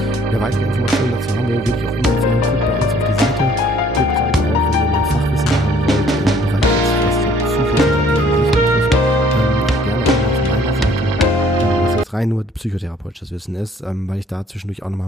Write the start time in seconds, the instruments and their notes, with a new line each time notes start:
Already playing: fingered electric bass G#1, tonewheel organ D#3 G3 C4 G4, grand piano G3 A#3 C4
0.14 closed hi-hat
0.52 fingered electric bass G1, closed hi-hat
0.89 snare, clap, closed hi-hat
1.28 closed hi-hat
1.66 fingered electric bass G#1, closed hi-hat
2.04 fingered electric bass A#1, grand piano D3 G#3 C4 A#4, tonewheel organ F3 A#3 D4 G#4, kick, closed hi-hat
2.23 grand piano C5
2.42 grand piano D5, closed hi-hat
2.62 grand piano D#5
2.81 fingered electric bass G#1, grand piano D5, closed hi-hat
3.01 grand piano D#5
3.19 grand piano F5, snare, clap, closed hi-hat
3.39 grand piano G5
3.57 grand piano G#5, closed hi-hat
3.78 grand piano F5
3.95 fingered electric bass D2, grand piano D3 G#3 C4 G5, closed hi-hat
4.08 grand piano F#5
4.16 grand piano G5
4.33 fingered electric bass D#2, tonewheel organ D3 A#3 D4 F#4, grand piano F3 G3 D4, kick, closed hi-hat
4.40 tonewheel organ G4
4.55 grand piano A#5
4.73 grand piano G5, closed hi-hat
4.94 grand piano A#5
5.10 fingered electric bass D2, closed hi-hat
5.47 snare, clap
5.87 grand piano F3 G3 D4, snare
6.08 snare
6.25 fingered electric bass G#1, snare
6.62 fingered electric bass A#1, grand piano A#2 G#3 A#3 C4 F4 A#4, tonewheel organ G#3 A#3 D4 F4 A#4, saxophone section G#3 D4 F4, kick, crash
6.70 grand piano D4
7.02 ride
7.40 saxophone section G#4, ride
7.76 fingered electric bass D2, grand piano G#3 A#3 D4 F4 C5, saxophone section A#4, snare, ride
8.15 saxophone section G#4, ride
8.53 fingered electric bass A#1, saxophone section A#4, kick, ride
8.90 fingered electric bass C2, grand piano C3 A#3 C4 D#4 G4 C5, tonewheel organ A#3 C4 D#4 G4 C5, saxophone section D#4 G4 C5, kick, ride
9.31 ride
9.69 kick, snare, ride
10.04 fingered electric bass C2, grand piano C3 A#3 C#4 E4 G4 C5, tonewheel organ A#3 C#4 E4 G4 C5, ride
10.09 snare
10.45 ride
10.82 fingered electric bass G1, kick, ride
11.19 fingered electric bass F1, grand piano G#3 C4 D#4 F4 C5, tonewheel organ G#3 C4 D#4 F4 C5, saxophone section G#3 C4 F4, kick, ride
11.60 ride
11.97 saxophone section G#4, ride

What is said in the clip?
Wer weitere Informationen dazu haben will, würde ich auch immer empfehlen, guckt bei uns auf die Seite, guckt sonst auch, wenn ihr mehr Fachwissen haben wollt, im Bereich jetzt, was so Psychotherapie an sich betrifft, ähm, auch gerne auch nochmal auf meiner Seite, ähm, was jetzt rein nur psychotherapeutisches Wissen ist, ähm, weil ich da zwischendurch auch nochmal